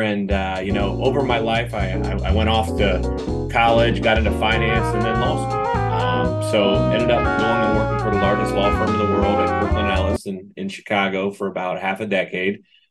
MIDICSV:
0, 0, Header, 1, 7, 480
1, 0, Start_track
1, 0, Key_signature, -6, "minor"
1, 0, Tempo, 247525
1, 595, Time_signature, 4, 2, 24, 8
1, 19712, End_track
2, 0, Start_track
2, 0, Title_t, "Trumpet"
2, 0, Program_c, 0, 56
2, 8804, Note_on_c, 0, 65, 60
2, 9078, Note_on_c, 0, 66, 71
2, 9107, Note_off_c, 0, 65, 0
2, 9289, Note_on_c, 0, 63, 60
2, 9318, Note_off_c, 0, 66, 0
2, 9541, Note_off_c, 0, 63, 0
2, 9558, Note_on_c, 0, 65, 61
2, 9760, Note_on_c, 0, 66, 63
2, 9789, Note_off_c, 0, 65, 0
2, 10215, Note_off_c, 0, 66, 0
2, 10690, Note_on_c, 0, 68, 63
2, 10974, Note_on_c, 0, 70, 82
2, 11003, Note_off_c, 0, 68, 0
2, 11177, Note_on_c, 0, 67, 71
2, 11206, Note_off_c, 0, 70, 0
2, 11445, Note_off_c, 0, 67, 0
2, 11460, Note_on_c, 0, 69, 64
2, 11655, Note_on_c, 0, 71, 64
2, 11684, Note_off_c, 0, 69, 0
2, 12123, Note_off_c, 0, 71, 0
2, 13884, Note_on_c, 0, 68, 76
2, 14076, Note_on_c, 0, 66, 65
2, 14106, Note_off_c, 0, 68, 0
2, 14336, Note_off_c, 0, 66, 0
2, 14365, Note_on_c, 0, 66, 70
2, 14972, Note_off_c, 0, 66, 0
2, 15306, Note_on_c, 0, 68, 64
2, 15539, Note_on_c, 0, 66, 67
2, 15568, Note_off_c, 0, 68, 0
2, 15781, Note_off_c, 0, 66, 0
2, 15793, Note_on_c, 0, 66, 76
2, 16406, Note_off_c, 0, 66, 0
2, 16751, Note_on_c, 0, 68, 85
2, 16969, Note_on_c, 0, 66, 69
2, 16998, Note_off_c, 0, 68, 0
2, 17191, Note_off_c, 0, 66, 0
2, 17203, Note_on_c, 0, 68, 67
2, 17830, Note_off_c, 0, 68, 0
2, 18165, Note_on_c, 0, 68, 66
2, 18394, Note_on_c, 0, 66, 65
2, 18423, Note_off_c, 0, 68, 0
2, 18655, Note_off_c, 0, 66, 0
2, 18698, Note_on_c, 0, 66, 74
2, 19300, Note_off_c, 0, 66, 0
2, 19712, End_track
3, 0, Start_track
3, 0, Title_t, "Grand piano"
3, 0, Program_c, 1, 0
3, 1341, Note_on_c, 1, 58, 51
3, 1356, Note_on_c, 1, 61, 46
3, 1362, Note_on_c, 1, 66, 49
3, 1366, Note_on_c, 1, 65, 47
3, 1986, Note_off_c, 1, 58, 0
3, 1994, Note_off_c, 1, 61, 0
3, 1997, Note_off_c, 1, 66, 0
3, 1999, Note_off_c, 1, 65, 0
3, 2034, Note_on_c, 1, 61, 40
3, 2035, Note_on_c, 1, 58, 52
3, 2046, Note_on_c, 1, 65, 42
3, 2052, Note_on_c, 1, 66, 57
3, 2478, Note_off_c, 1, 61, 0
3, 2505, Note_on_c, 1, 57, 45
3, 2507, Note_on_c, 1, 61, 37
3, 2514, Note_off_c, 1, 58, 0
3, 2517, Note_on_c, 1, 64, 43
3, 2519, Note_off_c, 1, 65, 0
3, 2522, Note_off_c, 1, 66, 0
3, 2524, Note_on_c, 1, 68, 52
3, 2762, Note_off_c, 1, 57, 0
3, 2763, Note_off_c, 1, 61, 0
3, 2768, Note_off_c, 1, 64, 0
3, 2771, Note_off_c, 1, 68, 0
3, 3751, Note_on_c, 1, 57, 47
3, 3758, Note_on_c, 1, 61, 45
3, 3761, Note_on_c, 1, 63, 41
3, 3770, Note_on_c, 1, 68, 59
3, 3931, Note_off_c, 1, 57, 0
3, 3934, Note_off_c, 1, 61, 0
3, 3936, Note_off_c, 1, 63, 0
3, 3940, Note_off_c, 1, 68, 0
3, 5183, Note_on_c, 1, 59, 52
3, 5188, Note_on_c, 1, 61, 47
3, 5195, Note_on_c, 1, 66, 44
3, 5211, Note_on_c, 1, 68, 59
3, 5826, Note_off_c, 1, 59, 0
3, 5829, Note_off_c, 1, 61, 0
3, 5832, Note_off_c, 1, 66, 0
3, 5840, Note_off_c, 1, 68, 0
3, 5877, Note_on_c, 1, 59, 50
3, 5886, Note_on_c, 1, 66, 47
3, 5887, Note_on_c, 1, 61, 50
3, 5889, Note_on_c, 1, 70, 63
3, 6127, Note_off_c, 1, 59, 0
3, 6131, Note_off_c, 1, 66, 0
3, 6132, Note_off_c, 1, 61, 0
3, 6133, Note_off_c, 1, 70, 0
3, 6339, Note_on_c, 1, 59, 54
3, 6347, Note_on_c, 1, 63, 43
3, 6355, Note_on_c, 1, 65, 47
3, 6370, Note_on_c, 1, 68, 63
3, 6598, Note_off_c, 1, 59, 0
3, 6602, Note_off_c, 1, 63, 0
3, 6606, Note_off_c, 1, 65, 0
3, 6613, Note_off_c, 1, 68, 0
3, 7100, Note_on_c, 1, 59, 51
3, 7106, Note_on_c, 1, 62, 47
3, 7109, Note_on_c, 1, 65, 42
3, 7118, Note_on_c, 1, 68, 47
3, 7744, Note_off_c, 1, 59, 0
3, 7747, Note_off_c, 1, 62, 0
3, 7749, Note_off_c, 1, 65, 0
3, 7753, Note_off_c, 1, 68, 0
3, 8258, Note_on_c, 1, 58, 52
3, 8263, Note_on_c, 1, 61, 50
3, 8269, Note_on_c, 1, 65, 48
3, 8280, Note_on_c, 1, 66, 55
3, 8517, Note_off_c, 1, 58, 0
3, 8520, Note_off_c, 1, 61, 0
3, 8523, Note_off_c, 1, 65, 0
3, 8528, Note_off_c, 1, 66, 0
3, 10159, Note_on_c, 1, 56, 42
3, 10162, Note_on_c, 1, 60, 43
3, 10173, Note_on_c, 1, 61, 43
3, 10179, Note_on_c, 1, 65, 52
3, 10428, Note_off_c, 1, 56, 0
3, 10429, Note_off_c, 1, 60, 0
3, 10435, Note_off_c, 1, 61, 0
3, 10438, Note_off_c, 1, 65, 0
3, 11893, Note_on_c, 1, 58, 57
3, 11897, Note_on_c, 1, 59, 57
3, 11911, Note_on_c, 1, 63, 53
3, 11915, Note_on_c, 1, 66, 66
3, 12081, Note_off_c, 1, 58, 0
3, 12084, Note_off_c, 1, 59, 0
3, 12090, Note_off_c, 1, 63, 0
3, 12093, Note_off_c, 1, 66, 0
3, 12856, Note_on_c, 1, 58, 59
3, 12868, Note_on_c, 1, 59, 47
3, 12874, Note_on_c, 1, 63, 45
3, 12875, Note_on_c, 1, 66, 62
3, 13504, Note_off_c, 1, 58, 0
3, 13509, Note_off_c, 1, 59, 0
3, 13512, Note_off_c, 1, 63, 0
3, 13513, Note_off_c, 1, 66, 0
3, 13556, Note_on_c, 1, 58, 48
3, 13556, Note_on_c, 1, 59, 46
3, 13565, Note_on_c, 1, 63, 43
3, 13583, Note_on_c, 1, 65, 58
3, 14010, Note_off_c, 1, 58, 0
3, 14034, Note_off_c, 1, 59, 0
3, 14039, Note_off_c, 1, 63, 0
3, 14039, Note_on_c, 1, 58, 50
3, 14046, Note_on_c, 1, 64, 45
3, 14047, Note_off_c, 1, 65, 0
3, 14049, Note_on_c, 1, 61, 45
3, 14061, Note_on_c, 1, 68, 54
3, 14289, Note_off_c, 1, 58, 0
3, 14292, Note_off_c, 1, 64, 0
3, 14293, Note_off_c, 1, 61, 0
3, 14300, Note_off_c, 1, 68, 0
3, 14788, Note_on_c, 1, 58, 56
3, 14794, Note_on_c, 1, 61, 54
3, 14800, Note_on_c, 1, 64, 52
3, 14808, Note_on_c, 1, 68, 66
3, 14970, Note_off_c, 1, 58, 0
3, 14973, Note_off_c, 1, 61, 0
3, 14975, Note_off_c, 1, 64, 0
3, 14980, Note_off_c, 1, 68, 0
3, 16226, Note_on_c, 1, 56, 55
3, 16240, Note_on_c, 1, 61, 52
3, 16247, Note_on_c, 1, 63, 53
3, 16251, Note_on_c, 1, 66, 59
3, 16869, Note_off_c, 1, 56, 0
3, 16876, Note_off_c, 1, 61, 0
3, 16880, Note_off_c, 1, 63, 0
3, 16882, Note_off_c, 1, 66, 0
3, 17659, Note_on_c, 1, 56, 68
3, 17673, Note_on_c, 1, 60, 61
3, 17676, Note_on_c, 1, 63, 65
3, 17685, Note_on_c, 1, 65, 71
3, 18098, Note_off_c, 1, 56, 0
3, 18109, Note_off_c, 1, 60, 0
3, 18116, Note_off_c, 1, 63, 0
3, 18127, Note_on_c, 1, 56, 43
3, 18138, Note_on_c, 1, 60, 43
3, 18145, Note_on_c, 1, 63, 49
3, 18152, Note_on_c, 1, 67, 55
3, 18319, Note_off_c, 1, 65, 0
3, 18780, Note_off_c, 1, 56, 0
3, 18785, Note_off_c, 1, 60, 0
3, 18789, Note_off_c, 1, 63, 0
3, 18793, Note_off_c, 1, 67, 0
3, 19597, Note_on_c, 1, 58, 69
3, 19605, Note_on_c, 1, 65, 61
3, 19606, Note_on_c, 1, 61, 58
3, 19609, Note_on_c, 1, 66, 68
3, 19712, Note_off_c, 1, 58, 0
3, 19712, Note_off_c, 1, 61, 0
3, 19712, Note_off_c, 1, 65, 0
3, 19712, Note_off_c, 1, 66, 0
3, 19712, End_track
4, 0, Start_track
4, 0, Title_t, "Tenor saxophone"
4, 0, Program_c, 2, 66
4, 8272, Note_on_c, 2, 58, 62
4, 10194, Note_on_c, 2, 60, 72
4, 10223, Note_off_c, 2, 58, 0
4, 11137, Note_on_c, 2, 59, 67
4, 11166, Note_off_c, 2, 60, 0
4, 12086, Note_off_c, 2, 59, 0
4, 12098, Note_on_c, 2, 63, 94
4, 13948, Note_off_c, 2, 63, 0
4, 14042, Note_on_c, 2, 61, 81
4, 15681, Note_off_c, 2, 61, 0
4, 15944, Note_on_c, 2, 59, 64
4, 17272, Note_off_c, 2, 59, 0
4, 17867, Note_on_c, 2, 60, 78
4, 18691, Note_on_c, 2, 64, 65
4, 18720, Note_off_c, 2, 60, 0
4, 18812, Note_on_c, 2, 62, 78
4, 18841, Note_off_c, 2, 64, 0
4, 19712, Note_off_c, 2, 62, 0
4, 19712, End_track
5, 0, Start_track
5, 0, Title_t, "Upright bass"
5, 0, Program_c, 3, 32
5, 580, Note_on_c, 3, 39, 54
5, 1181, Note_off_c, 3, 39, 0
5, 1213, Note_on_c, 3, 42, 51
5, 1371, Note_off_c, 3, 42, 0
5, 1380, Note_on_c, 3, 46, 53
5, 1521, Note_off_c, 3, 46, 0
5, 1533, Note_on_c, 3, 34, 62
5, 2454, Note_off_c, 3, 34, 0
5, 2494, Note_on_c, 3, 30, 56
5, 2949, Note_off_c, 3, 30, 0
5, 2976, Note_on_c, 3, 34, 56
5, 3430, Note_off_c, 3, 34, 0
5, 3473, Note_on_c, 3, 35, 70
5, 4384, Note_off_c, 3, 35, 0
5, 4429, Note_on_c, 3, 40, 69
5, 5342, Note_off_c, 3, 40, 0
5, 5393, Note_on_c, 3, 35, 68
5, 6099, Note_off_c, 3, 35, 0
5, 6345, Note_on_c, 3, 29, 59
5, 7055, Note_off_c, 3, 29, 0
5, 7102, Note_on_c, 3, 41, 51
5, 7270, Note_off_c, 3, 41, 0
5, 7282, Note_on_c, 3, 34, 61
5, 7741, Note_off_c, 3, 34, 0
5, 7767, Note_on_c, 3, 38, 50
5, 8224, Note_off_c, 3, 38, 0
5, 8264, Note_on_c, 3, 39, 56
5, 8713, Note_off_c, 3, 39, 0
5, 8738, Note_on_c, 3, 37, 64
5, 9190, Note_off_c, 3, 37, 0
5, 9213, Note_on_c, 3, 34, 71
5, 9929, Note_off_c, 3, 34, 0
5, 9969, Note_on_c, 3, 35, 53
5, 10164, Note_off_c, 3, 35, 0
5, 10174, Note_on_c, 3, 34, 65
5, 10890, Note_off_c, 3, 34, 0
5, 11131, Note_on_c, 3, 33, 72
5, 12053, Note_off_c, 3, 33, 0
5, 12095, Note_on_c, 3, 32, 70
5, 12811, Note_off_c, 3, 32, 0
5, 13073, Note_on_c, 3, 35, 73
5, 13519, Note_off_c, 3, 35, 0
5, 13539, Note_on_c, 3, 37, 57
5, 13992, Note_off_c, 3, 37, 0
5, 14036, Note_on_c, 3, 30, 68
5, 14947, Note_off_c, 3, 30, 0
5, 14984, Note_on_c, 3, 34, 72
5, 15696, Note_off_c, 3, 34, 0
5, 15745, Note_on_c, 3, 42, 57
5, 15934, Note_off_c, 3, 42, 0
5, 15950, Note_on_c, 3, 35, 63
5, 16863, Note_off_c, 3, 35, 0
5, 16907, Note_on_c, 3, 42, 75
5, 17822, Note_off_c, 3, 42, 0
5, 17864, Note_on_c, 3, 41, 67
5, 18781, Note_off_c, 3, 41, 0
5, 18822, Note_on_c, 3, 40, 72
5, 19262, Note_off_c, 3, 40, 0
5, 19273, Note_on_c, 3, 40, 55
5, 19712, Note_off_c, 3, 40, 0
5, 19712, End_track
6, 0, Start_track
6, 0, Title_t, "Muted upright bass strokes"
6, 6126, Note_on_c, 9, 29, 30
6, 6320, Note_off_c, 9, 29, 0
6, 10914, Note_on_c, 9, 29, 32
6, 11108, Note_off_c, 9, 29, 0
6, 12864, Note_on_c, 9, 29, 33
6, 13058, Note_off_c, 9, 29, 0
6, 19712, End_track
7, 0, Start_track
7, 0, Title_t, "Drums"
7, 588, Note_on_c, 9, 36, 25
7, 593, Note_on_c, 9, 46, 29
7, 781, Note_off_c, 9, 36, 0
7, 787, Note_off_c, 9, 46, 0
7, 1072, Note_on_c, 9, 42, 37
7, 1266, Note_off_c, 9, 42, 0
7, 1348, Note_on_c, 9, 46, 27
7, 1540, Note_off_c, 9, 46, 0
7, 1540, Note_on_c, 9, 46, 31
7, 1542, Note_on_c, 9, 36, 27
7, 1734, Note_off_c, 9, 46, 0
7, 1736, Note_off_c, 9, 36, 0
7, 2029, Note_on_c, 9, 42, 36
7, 2223, Note_off_c, 9, 42, 0
7, 2313, Note_on_c, 9, 46, 28
7, 2507, Note_off_c, 9, 46, 0
7, 2507, Note_on_c, 9, 36, 23
7, 2511, Note_on_c, 9, 46, 32
7, 2701, Note_off_c, 9, 36, 0
7, 2705, Note_off_c, 9, 46, 0
7, 2999, Note_on_c, 9, 42, 41
7, 3193, Note_off_c, 9, 42, 0
7, 3280, Note_on_c, 9, 46, 26
7, 3474, Note_off_c, 9, 46, 0
7, 3477, Note_on_c, 9, 36, 27
7, 3487, Note_on_c, 9, 46, 33
7, 3671, Note_off_c, 9, 36, 0
7, 3681, Note_off_c, 9, 46, 0
7, 3952, Note_on_c, 9, 42, 37
7, 4146, Note_off_c, 9, 42, 0
7, 4235, Note_on_c, 9, 46, 28
7, 4429, Note_off_c, 9, 46, 0
7, 4439, Note_on_c, 9, 46, 33
7, 4440, Note_on_c, 9, 36, 23
7, 4633, Note_off_c, 9, 46, 0
7, 4634, Note_off_c, 9, 36, 0
7, 4926, Note_on_c, 9, 42, 39
7, 5120, Note_off_c, 9, 42, 0
7, 5396, Note_on_c, 9, 36, 25
7, 5396, Note_on_c, 9, 46, 34
7, 5590, Note_off_c, 9, 36, 0
7, 5590, Note_off_c, 9, 46, 0
7, 5874, Note_on_c, 9, 42, 36
7, 6068, Note_off_c, 9, 42, 0
7, 6154, Note_on_c, 9, 38, 39
7, 6156, Note_on_c, 9, 46, 28
7, 6348, Note_off_c, 9, 38, 0
7, 6350, Note_off_c, 9, 46, 0
7, 6355, Note_on_c, 9, 36, 26
7, 6363, Note_on_c, 9, 46, 33
7, 6549, Note_off_c, 9, 36, 0
7, 6556, Note_off_c, 9, 46, 0
7, 7124, Note_on_c, 9, 38, 40
7, 7314, Note_off_c, 9, 38, 0
7, 7314, Note_on_c, 9, 38, 57
7, 7508, Note_off_c, 9, 38, 0
7, 7589, Note_on_c, 9, 47, 50
7, 7783, Note_off_c, 9, 47, 0
7, 7793, Note_on_c, 9, 38, 47
7, 7987, Note_off_c, 9, 38, 0
7, 8066, Note_on_c, 9, 49, 53
7, 8069, Note_on_c, 9, 36, 58
7, 8260, Note_off_c, 9, 49, 0
7, 8263, Note_off_c, 9, 36, 0
7, 8268, Note_on_c, 9, 36, 27
7, 8462, Note_off_c, 9, 36, 0
7, 8752, Note_on_c, 9, 42, 42
7, 8946, Note_off_c, 9, 42, 0
7, 9220, Note_on_c, 9, 46, 35
7, 9224, Note_on_c, 9, 36, 30
7, 9414, Note_off_c, 9, 46, 0
7, 9418, Note_off_c, 9, 36, 0
7, 9707, Note_on_c, 9, 42, 36
7, 9901, Note_off_c, 9, 42, 0
7, 9981, Note_on_c, 9, 46, 30
7, 10175, Note_off_c, 9, 46, 0
7, 10180, Note_on_c, 9, 46, 35
7, 10181, Note_on_c, 9, 36, 28
7, 10374, Note_off_c, 9, 46, 0
7, 10375, Note_off_c, 9, 36, 0
7, 10669, Note_on_c, 9, 42, 41
7, 10863, Note_off_c, 9, 42, 0
7, 10943, Note_on_c, 9, 46, 29
7, 11137, Note_off_c, 9, 46, 0
7, 11139, Note_on_c, 9, 36, 25
7, 11141, Note_on_c, 9, 46, 36
7, 11333, Note_off_c, 9, 36, 0
7, 11335, Note_off_c, 9, 46, 0
7, 11628, Note_on_c, 9, 42, 39
7, 11822, Note_off_c, 9, 42, 0
7, 12107, Note_on_c, 9, 36, 28
7, 12117, Note_on_c, 9, 46, 35
7, 12301, Note_off_c, 9, 36, 0
7, 12311, Note_off_c, 9, 46, 0
7, 12593, Note_on_c, 9, 42, 41
7, 12787, Note_off_c, 9, 42, 0
7, 13074, Note_on_c, 9, 36, 26
7, 13084, Note_on_c, 9, 46, 34
7, 13268, Note_off_c, 9, 36, 0
7, 13278, Note_off_c, 9, 46, 0
7, 13560, Note_on_c, 9, 42, 42
7, 13754, Note_off_c, 9, 42, 0
7, 14040, Note_on_c, 9, 36, 28
7, 14047, Note_on_c, 9, 46, 38
7, 14234, Note_off_c, 9, 36, 0
7, 14241, Note_off_c, 9, 46, 0
7, 14320, Note_on_c, 9, 38, 54
7, 14322, Note_on_c, 9, 51, 51
7, 14514, Note_off_c, 9, 38, 0
7, 14515, Note_off_c, 9, 51, 0
7, 14800, Note_on_c, 9, 46, 29
7, 14994, Note_off_c, 9, 46, 0
7, 14995, Note_on_c, 9, 36, 26
7, 15006, Note_on_c, 9, 46, 36
7, 15189, Note_off_c, 9, 36, 0
7, 15200, Note_off_c, 9, 46, 0
7, 15479, Note_on_c, 9, 42, 41
7, 15673, Note_off_c, 9, 42, 0
7, 15757, Note_on_c, 9, 46, 32
7, 15951, Note_off_c, 9, 46, 0
7, 15953, Note_on_c, 9, 36, 28
7, 15960, Note_on_c, 9, 46, 36
7, 16147, Note_off_c, 9, 36, 0
7, 16154, Note_off_c, 9, 46, 0
7, 16441, Note_on_c, 9, 42, 43
7, 16635, Note_off_c, 9, 42, 0
7, 16717, Note_on_c, 9, 46, 30
7, 16911, Note_off_c, 9, 46, 0
7, 16911, Note_on_c, 9, 36, 29
7, 16911, Note_on_c, 9, 46, 33
7, 17105, Note_off_c, 9, 36, 0
7, 17105, Note_off_c, 9, 46, 0
7, 17192, Note_on_c, 9, 38, 61
7, 17194, Note_on_c, 9, 51, 53
7, 17386, Note_off_c, 9, 38, 0
7, 17388, Note_off_c, 9, 51, 0
7, 17869, Note_on_c, 9, 36, 27
7, 17879, Note_on_c, 9, 46, 35
7, 18063, Note_off_c, 9, 36, 0
7, 18073, Note_off_c, 9, 46, 0
7, 18356, Note_on_c, 9, 42, 38
7, 18550, Note_off_c, 9, 42, 0
7, 18642, Note_on_c, 9, 46, 30
7, 18828, Note_on_c, 9, 36, 28
7, 18836, Note_off_c, 9, 46, 0
7, 18840, Note_on_c, 9, 46, 34
7, 19022, Note_off_c, 9, 36, 0
7, 19033, Note_off_c, 9, 46, 0
7, 19316, Note_on_c, 9, 42, 46
7, 19510, Note_off_c, 9, 42, 0
7, 19581, Note_on_c, 9, 46, 27
7, 19712, Note_off_c, 9, 46, 0
7, 19712, End_track
0, 0, End_of_file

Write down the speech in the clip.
And, uh, you know, over my life, I, I, I went off to college, got into finance and then law school. Um, so ended up going and working for the largest law firm in the world at Kirkland Ellis in, in Chicago for about half a decade.